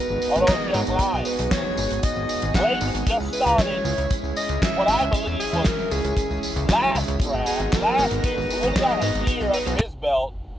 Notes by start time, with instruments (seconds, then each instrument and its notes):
Already playing: analog synth pad G#3 B3 D#4 F#4 A#5, alto saxophone B4
0.09 analog synth bass G#1, tine electric piano B3 D#4 F#4 G#4, tambourine
0.22 open hi-hat, tambourine
0.36 analog synth bass G#1, closed hi-hat, tambourine
0.48 tine electric piano B3 F#4 G#4, alto saxophone D#5, kick, snare, clap, closed hi-hat, tambourine
0.62 tambourine
0.74 analog synth bass G#2, tine electric piano B3 D#4 F#4 G#4, open hi-hat, tambourine
0.87 analog synth bass G#1, closed hi-hat, tambourine
0.99 tine electric piano B3 D#4 F#4 G#4, analog synth pad G#4, kick, closed hi-hat, tambourine
1.13 analog synth bass B1, tambourine
1.25 alto saxophone B4, open hi-hat, tambourine
1.39 analog synth bass B1, tine electric piano B3 D#4 F#4 G#4, closed hi-hat, tambourine
1.51 alto saxophone C#5, kick, snare, clap, closed hi-hat, tambourine
1.64 tambourine
1.77 analog synth bass G#1, tine electric piano B3 D#4 F#4 G#4, open hi-hat, tambourine
1.91 analog synth bass G#1, closed hi-hat, tambourine
2.03 alto saxophone D#5, kick, closed hi-hat, tambourine
2.16 analog synth bass G#1, tine electric piano B3 D#4 F#4 G#4, tambourine
2.29 open hi-hat, tambourine
2.42 analog synth bass G#1, closed hi-hat, tambourine
2.54 tine electric piano B3 D#4 F#4 G#4, alto saxophone F#5, kick, snare, clap, closed hi-hat, tambourine
2.69 tambourine
2.81 analog synth bass G#1, tine electric piano B3 D#4 F#4 G#4, open hi-hat, tambourine
2.94 analog synth bass G#1, closed hi-hat, tambourine
3.07 tine electric piano G#3 C#4 E4 G#4, analog synth pad G#3 C#4 E4, kick, closed hi-hat, tambourine
3.20 analog synth bass C#2, tambourine
3.33 alto saxophone B4, open hi-hat, tambourine
3.46 analog synth bass C#2, tine electric piano G#3 C#4 E4 G#4, closed hi-hat, tambourine
3.58 alto saxophone C#5, kick, snare, clap, closed hi-hat, tambourine
3.72 tambourine
3.85 analog synth bass C#2, tine electric piano G#3 C#4 E4 G#4, open hi-hat, tambourine
3.98 analog synth bass C#2, closed hi-hat, tambourine
4.10 kick, closed hi-hat, tambourine
4.23 analog synth bass C#2, tine electric piano G#3 C#4 E4 G#4, tambourine
4.36 alto saxophone D#5, open hi-hat, tambourine
4.49 analog synth bass C#2, closed hi-hat, tambourine
4.62 tine electric piano G#3 C#4 E4 F#4, alto saxophone E5, kick, snare, clap, closed hi-hat, tambourine
4.75 tambourine
4.88 analog synth bass G#1, tine electric piano G#3 C#4 E4 G#4, open hi-hat, tambourine
5.01 analog synth bass C#2, closed hi-hat, tambourine
5.13 tine electric piano G#3 C#4 E4 G#4, kick, closed hi-hat, tambourine
5.27 analog synth bass E2, tambourine
5.40 alto saxophone G#4, open hi-hat, tambourine
5.53 analog synth bass E2, tine electric piano G#3 C#4 E4 G#4, closed hi-hat, tambourine
5.65 alto saxophone A#4, kick, snare, clap, closed hi-hat, tambourine
5.79 tambourine
5.91 analog synth bass C#2, tine electric piano G#3 C#4 E4 G#4, alto saxophone G#4, open hi-hat, tambourine
6.04 analog synth bass C#2, closed hi-hat, tambourine
6.17 kick, closed hi-hat, tambourine
6.30 analog synth bass C#2, tine electric piano G#3 C#4 E4 G#4, tambourine
6.43 open hi-hat, tambourine
6.56 analog synth bass C#2, closed hi-hat, tambourine
6.69 tine electric piano G#3 C#4 E4 F#4, kick, snare, clap, closed hi-hat, tambourine
6.82 tambourine
6.95 analog synth bass C#2, tine electric piano G#3 C#4 E4 G#4, open hi-hat, tambourine
7.08 analog synth bass C#2, closed hi-hat, tambourine
7.20 analog synth pad G#3 B3 D#4 F#4 A#5, tine electric piano B3 D#4 F#4 G#4, kick, closed hi-hat, tambourine
7.34 analog synth bass G#1, tambourine
7.46 alto saxophone G#4, open hi-hat, tambourine
7.59 analog synth bass G#1, tine electric piano B3 D#4 F#4 G#4, closed hi-hat, tambourine
7.72 alto saxophone A#4, kick, snare, clap, closed hi-hat, tambourine
7.86 tambourine
7.98 analog synth bass G#1, tine electric piano B3 D#4 F#4 G#4, open hi-hat, tambourine
8.11 analog synth bass G#1, closed hi-hat, tambourine
8.24 alto saxophone B4, kick, closed hi-hat, tambourine
8.37 analog synth bass G#1, tine electric piano B3 D#4 F#4 G#4, tambourine
8.50 open hi-hat, tambourine
8.63 analog synth bass G#1, closed hi-hat, tambourine
8.76 tine electric piano B3 D#4 F#4 G#4, alto saxophone D#5, kick, snare, clap, closed hi-hat, tambourine
8.89 tambourine
9.01 analog synth bass G#2, tine electric piano B3 D#4 F#4 G#4, open hi-hat, tambourine
9.15 analog synth bass G#1, closed hi-hat, tambourine
9.27 tine electric piano B3 D#4 F#4 G#4, kick, closed hi-hat, tambourine
9.40 analog synth bass B1, tambourine
9.54 alto saxophone B4, open hi-hat, tambourine
9.66 analog synth bass B1, tine electric piano B3 D#4 F#4 G#4, closed hi-hat, tambourine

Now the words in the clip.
of those young Lions, because Leighton just started what I believe was last draft, last year, so we've only got a year under his belt.